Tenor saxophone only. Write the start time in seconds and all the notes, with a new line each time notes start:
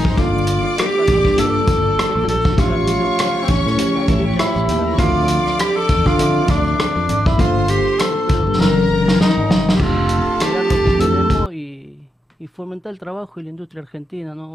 Already playing: D#4
0.19 F4
0.79 G4
1.40 A4
2.29 A4
2.59 F4
3.44 C4
3.50 C#4
4.39 E4
4.99 F4
5.59 G4
5.76 A4
6.07 F4
6.50 D4
7.27 E4
7.40 F4
7.70 G4
8.00 A4
8.60 A#4
9.20 D#4
9.75 G4
9.81 F4
10.41 G4
11.00 A4